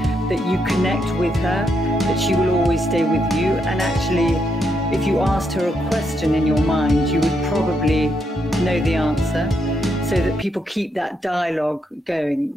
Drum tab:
RD |xxxxxxxx|xxxxxxxx|xxxxxxxx|xxxxxxxx|
TB |--x---x-|--x---x-|--x---x-|--x---x-|
SD |--o---o-|--o---o-|--o---o-|--o---o-|
BD |o---oo--|o---oo--|o---oo--|o--ooo-o|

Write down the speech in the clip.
that you connect with her, that she will always stay with you. And actually, if you asked her a question in your mind, you would probably know the answer so that people keep that dialogue going.